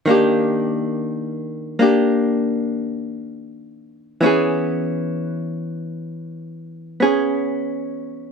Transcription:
0.06 D#3 A#3 D4
0.10 G4
1.79 A#3 D4 G4
4.21 E3 B3 C#4
4.26 G#4
7.00 B3 C#4 G#4

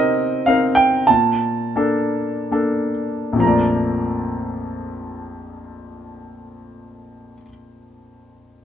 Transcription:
Already playing: C3 C4 D#4 A#4 D#5 G5
0.46 C4 D#4 A#4 F5
0.75 G5
1.07 A#2 A5
1.76 A#3 D4 A4
2.51 A#3 D4 A4
3.33 A#1 F2
3.38 F3 A#3 A#5
3.44 A3 D5

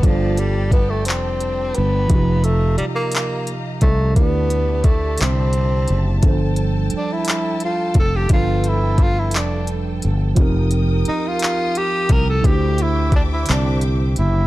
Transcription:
Already playing: G4 D5 A5
0.01 G1 G3 D4 F4 G5, kick, closed hi-hat
0.05 F3 A4 D5
0.37 G3, closed hi-hat
0.71 B3, kick, closed hi-hat
0.90 A3
1.05 F1 C4, clap, closed hi-hat
1.40 closed hi-hat
1.75 G1 B3, closed hi-hat
2.08 F1 C3 F3 D#4 D#5 F5 A#5, kick, closed hi-hat
2.13 F4 G4
2.44 A3, closed hi-hat
2.78 G3, muted fretless electric bass stroke, closed hi-hat
2.95 A#3
3.12 clap, closed hi-hat
3.47 closed hi-hat
3.81 C2 A3, kick, closed hi-hat
4.16 D2 D3 B3 D4 E4 G4 D5 E5 A5, kick, closed hi-hat
4.20 G4 D5
4.50 closed hi-hat
4.84 A3, kick, closed hi-hat
5.18 C2 C4, clap, closed hi-hat
5.53 closed hi-hat
5.88 F#1, closed hi-hat
6.22 G1 F3 G3 D4 A4 G5, kick, closed hi-hat
6.26 A4 C5
6.56 closed hi-hat
6.90 muted fretless electric bass stroke, closed hi-hat
6.97 D4
7.13 E4
7.25 clap, closed hi-hat
7.60 closed hi-hat
7.65 F4
7.94 F1, kick, closed hi-hat
7.99 A4
8.17 G4
8.29 G1 F3 G3 D4 F4, kick, closed hi-hat
8.34 A4 B4
8.64 closed hi-hat
8.68 E4
8.98 kick, closed hi-hat
9.02 F4
9.19 E4
9.31 clap, closed hi-hat
9.36 F1 D4
9.67 closed hi-hat
10.02 G1, closed hi-hat
10.35 F1 F3 C4 D#4 A#4, kick, closed hi-hat
10.40 G4 A#4 G5 D#6
10.71 closed hi-hat
11.05 D#4, muted fretless electric bass stroke, closed hi-hat
11.28 F4
11.39 clap, closed hi-hat
11.75 G4, closed hi-hat
12.09 C2 A#4, kick, closed hi-hat
12.30 A4
12.41 D3 D4 E4, kick, closed hi-hat
12.45 D2 G4 B4 C5 E5 D6
12.54 C5
12.78 closed hi-hat
12.82 E4
13.12 D4, kick, closed hi-hat
13.33 E4
13.46 C2, clap, closed hi-hat
13.52 D4
13.81 closed hi-hat
14.16 F#1 E4, closed hi-hat

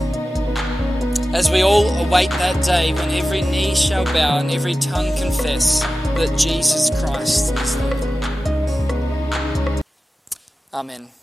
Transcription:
Already playing: G#1 B2 D#3 B3 D#4
0.13 D#4 D#5, closed hi-hat
0.35 G#1, closed hi-hat
0.47 B3 B4
0.57 clap, closed hi-hat
0.79 G#1 C#4 C#5
1.01 B3 B4, closed hi-hat
1.23 closed hi-hat
1.44 C#2 C#3 E3 G#3 D#4 D#5, closed hi-hat
1.67 C#4 C#5, open hi-hat
1.78 C#2
1.89 B3 B4, closed hi-hat
2.11 D#4 D#5
2.32 clap, closed hi-hat
2.54 C#2 C#4 C#5, closed hi-hat
2.62 closed hi-hat
2.69 closed hi-hat
2.76 closed hi-hat
2.98 D#4 D#5, clap, closed hi-hat
3.19 D#4 D#5, closed hi-hat
3.42 C#2 C#4 C#5, open hi-hat
3.64 D#4 D#5, closed hi-hat
3.86 C#2, closed hi-hat
3.97 B3 B4
4.08 clap, closed hi-hat
4.29 C#3 C#4 C#5
4.51 B3 B4, closed hi-hat
4.73 closed hi-hat
4.95 G#1 B2 D#3 G#3 D#4 D#5, closed hi-hat, crash
5.17 C#4 C#5, open hi-hat
5.29 G#1
5.39 B3 B4, cross-stick, closed hi-hat
5.61 D#4 D#5
5.83 clap, closed hi-hat
6.05 G#1 C#4 C#5, closed hi-hat
6.16 cross-stick
6.27 closed hi-hat
6.49 D#4 D#5, closed hi-hat
6.70 C#4 D#4 D#5, closed hi-hat
6.92 G#1 C#4 C#5, closed hi-hat, open hi-hat
7.00 closed hi-hat
7.07 closed hi-hat
7.14 D#4 D#5, cross-stick, closed hi-hat
7.36 G#1, closed hi-hat
7.48 B3 B4, closed hi-hat
7.58 clap, closed hi-hat
7.80 G#1 C#4 C#5
7.91 cross-stick
8.02 B3 B4, closed hi-hat
8.24 clap, closed hi-hat
8.45 C#2 C#3 E3 D#4 D#5, closed hi-hat
8.67 C#4 C#5, open hi-hat
8.79 C#2
8.89 B3 B4, cross-stick, closed hi-hat
9.11 D#4 D#5
9.33 clap, closed hi-hat
9.55 C#2 C#4 C#5, closed hi-hat
9.67 cross-stick
9.77 closed hi-hat

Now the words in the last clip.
As we all await that day when every knee shall bow and every tongue confess that Jesus Christ is Lord. Amen.